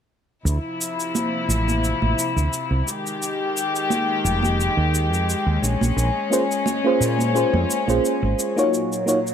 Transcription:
0.45 fretless electric bass D2, string section C3 F3 E4, shaker
0.81 shaker
1.00 shaker
1.15 high conga, shaker
1.49 fretless electric bass A1, shaker
1.68 high conga, shaker
1.84 shaker
2.02 fretless electric bass A1, high conga
2.19 shaker
2.36 fretless electric bass D2, shaker
2.53 shaker
2.71 fretless electric bass C2
2.86 string section D#3 G#3 G4, shaker
3.07 shaker
3.22 shaker
3.57 shaker
3.76 shaker
3.90 high conga, shaker
4.25 fretless electric bass F1, shaker
4.43 high conga, shaker
4.61 shaker
4.77 fretless electric bass D#2
4.95 shaker
5.12 fretless electric bass F2, shaker
5.30 shaker
5.47 fretless electric bass D#2
5.62 fretless electric bass A#1, string section C#4, shaker
5.81 fretless electric bass A#1, high conga, shaker
5.97 fretless electric bass A#1, shaker
6.30 fm electric piano A#3 C#4 F4 G#4 C5, shaker
6.51 shaker
6.66 high conga, shaker
6.84 fm electric piano A#3 C#4 F4 G#4 C5
7.01 fretless electric bass A#2, shaker
7.19 high conga, shaker
7.34 fm electric piano A#3 C#4 F4 G#4 C5, shaker
7.53 fretless electric bass F2, high conga
7.71 shaker
7.87 fretless electric bass A#1, fm electric piano A#3 C#4 F4 G#4 C5, shaker
8.05 shaker
8.23 fretless electric bass G#1
8.39 shaker
8.56 fm electric piano A#3 D#4 F4 F#4 C#5, shaker
8.73 string section A#2 F#3, shaker
8.93 shaker
9.06 fm electric piano A#3 D#4 F4 F#4 C#5, shaker
9.27 shaker

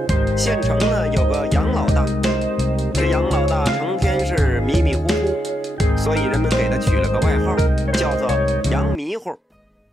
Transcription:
Already playing: clean electric guitar F4 G#4
0.08 fingered electric bass G#1, clean electric guitar G#3, tonewheel organ D#4 G4 A#4, electric slide guitar C5, kick, closed hi-hat
0.13 clean electric guitar D#4 G4, tonewheel organ D#5
0.27 closed hi-hat
0.45 vibraphone G4 D#5, electric slide guitar C#5, closed hi-hat
0.63 fingered electric bass A#1, closed hi-hat
0.80 electric slide guitar D#5, snare, closed hi-hat
1.16 fingered electric bass G#1, vibraphone D#4 C5, electric slide guitar D#5, kick, closed hi-hat
1.34 closed hi-hat
1.51 fingered electric bass D#2, clean electric guitar G#3 C4 D#4, kick, closed hi-hat
1.56 clean electric guitar G4
1.88 fingered electric bass C2, vibraphone G4 D#5, kick, closed hi-hat
2.07 closed hi-hat
2.23 vibraphone G4 D#5, electric slide guitar C5, snare, closed hi-hat
2.41 closed hi-hat
2.58 fingered electric bass C2, closed hi-hat
2.79 closed hi-hat
2.93 fingered electric bass C#2, clean electric guitar C#3 C4 F4 G#4, tonewheel organ D#4 F4 G#4, closed hi-hat
2.98 electric slide guitar C5
3.12 closed hi-hat
3.30 fingered electric bass C#2, clean electric guitar F4 G#4, vibraphone F4 C#5, electric slide guitar C#5, closed hi-hat
3.48 closed hi-hat
3.65 clean electric guitar C#3 C4 F4 G#4, fingered electric bass C#3, electric slide guitar F5, snare, closed hi-hat
4.02 fingered electric bass C#2, vibraphone D#4 C5, electric slide guitar F5, kick, closed hi-hat
4.19 closed hi-hat
4.36 fingered electric bass G#1, clean electric guitar C#3 F4, kick, closed hi-hat
4.42 clean electric guitar G#4
4.73 fingered electric bass D#2, vibraphone F4 C#5, kick, closed hi-hat
4.93 closed hi-hat
5.08 vibraphone F4 C#5, electric slide guitar G#4, snare, closed hi-hat
5.27 closed hi-hat
5.45 closed hi-hat
5.64 closed hi-hat
5.77 fingered electric bass G#1, clean electric guitar G#2, tonewheel organ D#4 A#4 G5, electric slide guitar G#4, kick, closed hi-hat
5.82 clean electric guitar C4 D#4, tonewheel organ D#5
5.98 closed hi-hat
6.16 vibraphone G4 D#5, electric slide guitar A#4, closed hi-hat
6.33 fingered electric bass A#1, closed hi-hat
6.51 clean electric guitar G#2 G3 C4 D#4, electric slide guitar C5, snare, closed hi-hat
6.87 fingered electric bass G#1, vibraphone D#4 C5, electric slide guitar C5, kick, closed hi-hat
7.04 closed hi-hat
7.22 fingered electric bass D#2, clean electric guitar G#2, electric slide guitar G#4, kick, closed hi-hat
7.27 clean electric guitar D#4
7.57 fingered electric bass C2, vibraphone G4 D#5, electric slide guitar A#4, kick, closed hi-hat
7.78 closed hi-hat
7.88 electric slide guitar C#5
7.93 vibraphone G4 D#5, electric slide guitar C5, snare, closed hi-hat
8.11 closed hi-hat
8.29 fingered electric bass C2, electric slide guitar C#5, closed hi-hat
8.48 closed hi-hat
8.62 fingered electric bass C#2, clean electric guitar C#3 F3, tonewheel organ D#4 F4 G#4, closed hi-hat
8.67 clean electric guitar G#3

